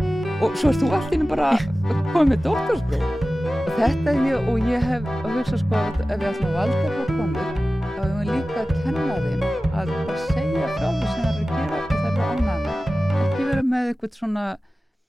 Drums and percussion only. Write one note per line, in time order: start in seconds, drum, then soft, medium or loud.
0.23 darbuka tek medium
0.43 darbuka tek medium
0.65 darbuka dum medium
0.78 darbuka tek soft
0.90 darbuka tek medium
1.01 darbuka tek soft
1.12 darbuka tek medium
1.26 darbuka tek soft
1.38 darbuka tek medium
1.60 darbuka dum medium
1.71 darbuka tek soft
1.84 darbuka dum medium
1.95 darbuka dum medium
2.05 darbuka tek medium
2.16 darbuka tek medium
2.27 darbuka dum medium
2.53 darbuka tek medium
2.75 darbuka tek medium
3.00 darbuka tek medium
3.21 darbuka dum medium
3.46 darbuka tek medium
3.67 darbuka tek medium
3.87 darbuka dum medium
4.14 darbuka tek medium
4.35 darbuka tek medium
4.61 darbuka tek medium
4.82 darbuka dum loud
5.06 darbuka tek medium
5.48 darbuka dum loud
5.74 darbuka tek medium
5.94 darbuka tek medium
6.21 darbuka tek medium
6.43 darbuka dum loud
6.66 darbuka tek medium
6.88 darbuka tek medium
7.08 darbuka dum medium
7.35 darbuka tek medium
7.56 darbuka tek medium
7.83 darbuka tek medium
8.03 darbuka dum medium
8.28 darbuka dum medium
8.38 darbuka dum medium
8.49 darbuka tek medium
8.59 darbuka tek medium
8.70 darbuka dum loud
8.96 darbuka tek medium
9.17 darbuka tek medium
9.42 darbuka tek medium
9.64 darbuka dum loud
9.88 darbuka tek medium
10.09 darbuka tek medium
10.30 darbuka dum loud
10.55 darbuka tek medium
10.77 darbuka tek medium
11.02 darbuka tek medium
11.24 darbuka dum loud
11.48 darbuka tek medium
11.69 darbuka tek medium
11.90 darbuka dum loud
12.16 darbuka tek medium
12.38 darbuka tek medium
12.65 darbuka tek medium
12.87 darbuka dum medium
13.10 darbuka tek medium
13.32 darbuka tek medium
13.53 darbuka dum loud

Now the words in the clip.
og svo er þú allir bara komið með dóttarspróf. og þetta ég, og ég hef hugsað sko ef við ætlum að valdefla konur þá hefum við líka að kenna þeim að bara segja frá því sem mm. það er að gera og það eru ánægðar ekki vera með eitthvað svona